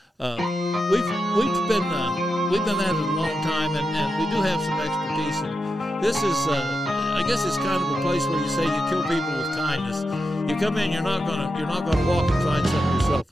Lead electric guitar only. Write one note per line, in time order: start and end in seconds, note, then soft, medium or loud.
0.39 0.76 C5 medium
0.74 1.12 D#5 medium
1.07 1.80 C#5 medium
1.80 3.31 C5 medium
3.23 5.38 A#4 medium
6.16 6.53 C#5 medium
6.52 6.87 F5 medium
6.87 7.62 D#5 medium
7.58 7.94 C#5 medium
7.95 8.65 C5 medium
8.66 9.04 D#5 medium
9.03 9.72 F5 medium
11.95 12.31 C5 medium
12.31 12.67 D#5 medium
12.68 13.22 C#5 medium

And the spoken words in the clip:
uh, we've we've been uh, we've been at it a long time, and, and we do have some expertise. And this is, uh, I guess, it's kind of a place where you say you kill people with kindness. You come in, you're not gonna you're not gonna walk and find something yourself.